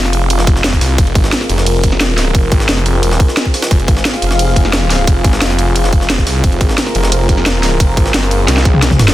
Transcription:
Already playing: detuned saw bass F1, analog synth pad C4 F4 G#4 F5
0.05 snare
0.13 closed hi-hat, ride
0.30 closed hi-hat, ride
0.39 snare
0.47 kick, closed hi-hat, ride
0.56 snare
0.64 snare, closed hi-hat, ride
0.73 kick, snare
0.81 detuned saw bass C2, snare, open hi-hat, ride
0.98 detuned saw bass F1, analog synth pad A#4, kick, closed hi-hat, ride
1.07 ride
1.15 detuned saw bass G#1, kick, closed hi-hat, ride
1.24 snare
1.32 snare, closed hi-hat, ride
1.41 snare
1.49 detuned saw bass F1, closed hi-hat, ride
1.58 snare
1.66 closed hi-hat, ride
1.83 kick, closed hi-hat, ride
1.92 snare
2.01 snare, closed hi-hat, ride
2.18 snare, open hi-hat, ride
2.35 detuned saw bass F1, kick, closed hi-hat, ride
2.52 detuned saw bass G#1, kick, closed hi-hat, ride
2.60 snare
2.69 detuned saw bass F1, snare, closed hi-hat, open hi-hat
2.77 snare
2.86 closed hi-hat, ride
3.03 closed hi-hat, ride
3.11 snare
3.20 kick, closed hi-hat, ride
3.28 snare
3.37 snare, closed hi-hat, ride
3.45 kick
3.54 snare, open hi-hat, ride
3.62 snare, ride
3.71 detuned saw bass F1, analog synth pad F5, kick, closed hi-hat, ride
3.80 ride
3.88 detuned saw bass G#1, kick, closed hi-hat, ride
3.97 snare
4.05 snare, closed hi-hat, ride
4.14 snare
4.22 detuned saw bass F1, closed hi-hat, ride
4.31 snare
4.39 closed hi-hat, ride
4.56 kick, closed hi-hat, ride
4.65 snare
4.73 snare, closed hi-hat, ride
4.90 snare, open hi-hat, ride
5.07 detuned saw bass F1, kick, closed hi-hat, ride
5.24 detuned saw bass G#1, kick, closed hi-hat, ride
5.33 snare
5.41 detuned saw bass F1, snare, closed hi-hat, open hi-hat
5.50 snare
5.59 closed hi-hat, ride
5.76 closed hi-hat, ride
5.84 snare
5.93 kick, closed hi-hat, ride
6.01 snare
6.10 snare, closed hi-hat, ride
6.18 kick, snare
6.27 detuned saw bass C2, snare, open hi-hat, ride
6.44 detuned saw bass F1, analog synth pad A#4, kick, closed hi-hat, ride
6.52 ride
6.61 detuned saw bass G#1, kick, closed hi-hat, ride
6.69 snare
6.78 snare, closed hi-hat, ride
6.86 snare
6.95 detuned saw bass F1, closed hi-hat, ride
7.03 snare
7.12 closed hi-hat, ride
7.29 kick, closed hi-hat, ride
7.38 snare
7.46 snare, closed hi-hat, ride
7.63 snare, open hi-hat, ride
7.80 detuned saw bass F1, kick, closed hi-hat, ride
7.97 detuned saw bass G#1, kick, closed hi-hat, ride
8.06 snare
8.14 detuned saw bass F#1, snare, closed hi-hat, open hi-hat
8.23 snare
8.31 closed hi-hat, ride
8.48 detuned saw bass C2, snare, closed hi-hat, ride
8.57 snare
8.65 kick, closed hi-hat
8.74 mid tom
8.82 snare, closed hi-hat, ride
8.91 kick, snare, mid tom
8.99 snare, mid tom, open hi-hat, ride
9.08 snare, ride

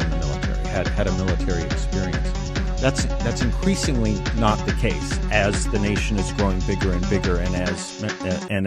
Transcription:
Already playing: string section C#4 F#4 C#5 F#5
0.01 synth arpeggio sound F#3, kick, clap, closed hi-hat, ride, shaker
0.12 synth arpeggio sound C#4, closed hi-hat, shaker
0.22 808-style bass F#1, open hi-hat
0.33 808-style bass F#1, synth arpeggio sound F#3, closed hi-hat, shaker
0.43 synth arpeggio sound G3, kick, clap, closed hi-hat, ride, shaker
0.55 closed hi-hat, shaker
0.65 808-style bass F#1, synth arpeggio sound F#3, open hi-hat
0.76 808-style bass F#1, synth arpeggio sound C#4, closed hi-hat, shaker
0.86 kick, clap, closed hi-hat, ride, shaker
0.97 synth arpeggio sound F#3, closed hi-hat, shaker
1.07 808-style bass F#1, synth arpeggio sound G3, open hi-hat
1.18 808-style bass F#1, closed hi-hat, shaker
1.29 synth arpeggio sound F#3, kick, clap, closed hi-hat, ride, shaker
1.40 synth arpeggio sound C#4, closed hi-hat, shaker
1.50 808-style bass F#1, open hi-hat
1.61 808-style bass F#1, synth arpeggio sound F#3, closed hi-hat, shaker
1.71 synth arpeggio sound G3, kick, clap, closed hi-hat, ride, shaker
1.82 closed hi-hat, shaker
1.92 808-style bass F#1, synth arpeggio sound F#3, open hi-hat
2.03 808-style bass F#1, synth arpeggio sound C#4, closed hi-hat, shaker
2.14 kick, clap, closed hi-hat, ride, shaker
2.25 synth arpeggio sound F#3, closed hi-hat, shaker
2.35 808-style bass F#1, synth arpeggio sound G3, open hi-hat
2.46 808-style bass F#1, closed hi-hat, shaker
2.56 synth arpeggio sound G3, kick, clap, closed hi-hat, ride, shaker
2.67 synth arpeggio sound F#3, closed hi-hat, shaker
2.77 808-style bass F#1, open hi-hat
2.88 808-style bass F#1, closed hi-hat, shaker
2.99 synth arpeggio sound F#3, kick, clap, closed hi-hat, ride, shaker
3.07 synth arpeggio sound C#4, string section A5, closed hi-hat, shaker
3.20 808-style bass F#1, synth arpeggio sound G3, open hi-hat
3.31 808-style bass F#1, synth arpeggio sound F#3, closed hi-hat, shaker
3.41 kick, clap, closed hi-hat, ride, shaker
3.52 closed hi-hat, shaker
3.63 808-style bass F#1, synth arpeggio sound F#3, open hi-hat
3.74 808-style bass F#1, synth arpeggio sound C#4, closed hi-hat, shaker
3.84 synth arpeggio sound G3, kick, clap, closed hi-hat, ride, shaker
3.95 synth arpeggio sound F#3, closed hi-hat, shaker
4.05 808-style bass F#1, open hi-hat
4.16 808-style bass F#1, closed hi-hat, shaker
4.26 synth arpeggio sound F#3, kick, clap, closed hi-hat, ride, shaker
4.37 synth arpeggio sound C#4, closed hi-hat, shaker
4.48 808-style bass F#1, synth arpeggio sound G3, open hi-hat
4.59 808-style bass F#1, synth arpeggio sound F#3, closed hi-hat, shaker
4.69 kick, clap, closed hi-hat, ride, shaker
4.80 closed hi-hat, shaker
4.90 808-style bass F#1, synth arpeggio sound F#3, open hi-hat
5.01 808-style bass F#1, synth arpeggio sound C#4, closed hi-hat, shaker
5.11 synth arpeggio sound G3, kick, clap, closed hi-hat, ride, shaker
5.23 synth arpeggio sound F#3, closed hi-hat, shaker
5.33 808-style bass F#1, open hi-hat
5.44 808-style bass F#1, closed hi-hat, shaker
5.54 synth arpeggio sound F#3, kick, clap, closed hi-hat, ride, shaker
5.65 synth arpeggio sound C#4, closed hi-hat, shaker
5.75 808-style bass F#1, synth arpeggio sound G3, open hi-hat
5.86 808-style bass F#1, synth arpeggio sound F#3, closed hi-hat, shaker
5.97 kick, clap, closed hi-hat, ride, shaker
6.08 closed hi-hat, shaker
6.18 808-style bass F#1, synth arpeggio sound F#3, open hi-hat
6.29 808-style bass F#1, synth arpeggio sound C#4, closed hi-hat, shaker
6.39 synth arpeggio sound G3, kick, clap, closed hi-hat, ride, shaker
6.50 synth arpeggio sound F#3, closed hi-hat, shaker
6.60 808-style bass F#1, open hi-hat
6.71 808-style bass F#1, closed hi-hat, shaker
6.82 synth arpeggio sound F#3, kick, clap, closed hi-hat, ride, shaker
6.93 synth arpeggio sound C#4, closed hi-hat, shaker
7.03 808-style bass F#1, synth arpeggio sound G3, open hi-hat
7.14 808-style bass F#1, synth arpeggio sound F#3, closed hi-hat, shaker
7.24 kick, clap, closed hi-hat, ride, shaker
7.35 closed hi-hat, shaker
7.46 808-style bass F#1, synth arpeggio sound F#3, open hi-hat
7.57 808-style bass F#1, synth arpeggio sound C#4, closed hi-hat, shaker
7.67 synth arpeggio sound G3, clap, closed hi-hat, ride, shaker
7.78 synth arpeggio sound F#3, closed hi-hat, shaker
7.88 open hi-hat
7.99 closed hi-hat, shaker
8.09 synth arpeggio sound F#3, clap, closed hi-hat, ride, shaker
8.20 synth arpeggio sound C#4, closed hi-hat, shaker
8.31 synth arpeggio sound G3, open hi-hat
8.42 synth arpeggio sound F#3, closed hi-hat, shaker

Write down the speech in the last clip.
in the military, had had a military experience. That's that's increasingly not the case as the nation is growing bigger and bigger, and as and